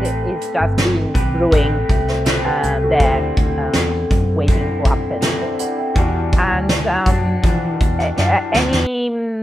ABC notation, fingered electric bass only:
X:1
M:4/4
L:1/16
Q:1/4=81
K:Em
V:1 name="Fingered electric bass" clef=bass
A,,,2 z G,,,3 B,,,2 A,,,2 C,,4 C,,2 | D,,2 D,,2 E,,2 F,,8 z2 | E,,3 D,,3 F,,2 E,2 E,,2 F,, z D,, E,, |]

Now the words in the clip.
it's just being brewing uh, there, uh, waiting to happen. And um, any